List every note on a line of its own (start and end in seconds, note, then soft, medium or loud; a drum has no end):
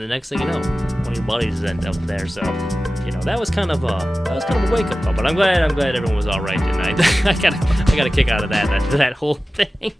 0.35 0.59 E2 loud
0.35 2.39 G3 medium
0.35 2.40 D4 medium
0.35 2.41 F#4 medium
0.35 shaker medium
0.41 2.42 A4 medium
0.52 shaker soft
0.63 1.27 B1 medium
0.63 high conga medium
0.63 shaker medium
0.78 shaker medium
0.89 shaker medium
1.04 high conga soft
1.04 shaker medium
1.15 high conga medium
1.15 shaker medium
1.30 shaker soft
1.41 2.26 E2 loud
1.41 low conga medium
1.41 shaker medium
1.56 shaker medium
1.67 high conga medium
1.67 shaker medium
1.82 high conga medium
1.82 shaker soft
1.93 low conga medium
1.93 shaker medium
2.08 shaker medium
2.18 high conga medium
2.18 low conga medium
2.18 shaker loud
2.33 shaker medium
2.42 2.66 E2 loud
2.42 4.46 G3 medium
2.42 4.47 D4 medium
2.42 shaker medium
2.46 4.48 F#4 medium
2.46 3.98 B4 medium
2.59 shaker soft
2.70 3.34 B1 medium
2.70 high conga medium
2.70 shaker loud
2.85 cross-stick medium
2.85 shaker medium
2.96 shaker medium
3.11 high conga soft
3.11 shaker medium
3.21 high conga medium
3.21 shaker medium
3.37 shaker medium
3.48 4.33 E2 loud
3.48 low conga medium
3.48 shaker medium
3.63 shaker medium
3.73 high conga medium
3.73 shaker medium
3.88 cross-stick medium
3.88 high conga medium
3.88 shaker soft
3.99 4.25 A4 medium
3.99 4.24 D5 medium
3.99 low conga medium
3.99 shaker medium
4.14 shaker medium
4.25 4.40 B4 medium
4.25 4.40 E5 medium
4.25 cross-stick medium
4.25 high conga medium
4.25 low conga medium
4.25 shaker medium
4.40 4.65 D5 medium
4.40 4.65 G5 medium
4.40 shaker medium
4.48 6.53 E2 medium
4.48 8.61 E3 medium
4.48 6.54 G3 medium
4.48 8.61 G3 medium
4.48 6.54 D4 medium
4.48 8.61 F#5 medium
4.48 8.61 A5 medium
4.48 8.96 D6 medium
4.48 kick loud
4.48 shaker medium
4.53 6.55 F#4 medium
4.53 6.56 A4 medium
4.66 shaker medium
4.77 high conga medium
4.77 shaker loud
4.92 cross-stick medium
4.92 shaker medium
5.03 kick medium
5.03 shaker medium
5.18 high conga soft
5.18 shaker medium
5.28 high conga medium
5.28 shaker medium
5.43 cross-stick loud
5.43 shaker medium
5.54 kick medium
5.54 low conga medium
5.54 shaker medium
5.70 cross-stick loud
5.70 shaker medium
5.80 high conga medium
5.80 shaker medium
5.95 high conga medium
5.95 shaker soft
6.06 kick medium
6.06 low conga medium
6.06 shaker medium
6.21 shaker medium
6.32 high conga medium
6.32 low conga medium
6.32 shaker loud
6.47 shaker medium
6.55 8.60 E2 medium
6.55 8.60 G3 medium
6.55 8.61 D4 medium
6.55 kick loud
6.55 shaker medium
6.60 8.62 F#4 medium
6.60 8.63 A4 medium
6.73 shaker medium
6.84 high conga medium
6.84 shaker loud
6.99 cross-stick medium
6.99 shaker medium
7.10 kick medium
7.10 shaker medium
7.25 high conga soft
7.25 shaker medium
7.35 high conga medium
7.35 shaker medium
7.50 shaker medium
7.61 kick loud
7.61 low conga medium
7.61 shaker medium
7.76 shaker medium
7.87 snare medium
7.87 high conga medium
7.87 shaker medium
8.02 cross-stick medium
8.02 high conga medium
8.02 shaker soft
8.13 kick medium
8.13 low conga medium
8.13 shaker medium
8.28 shaker medium
8.39 cross-stick medium
8.39 high conga medium
8.39 low conga medium
8.39 shaker loud
8.54 snare medium
8.54 shaker medium
8.62 8.96 A2 medium
8.62 8.96 G3 medium
8.62 8.96 A3 medium
8.62 8.96 C4 medium
8.62 8.96 G5 medium
8.62 8.96 B5 medium
8.62 kick loud
8.62 shaker medium
8.67 8.96 D4 medium
8.67 8.96 B4 medium
8.80 shaker medium
8.91 high conga medium
8.91 shaker medium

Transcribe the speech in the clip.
the next thing you know, one of your buddies is up there. So you know that was kind of a that was kind of a wake up call. But I'm glad I'm glad everyone was all right tonight. I got I got a kick out of that that that whole thing.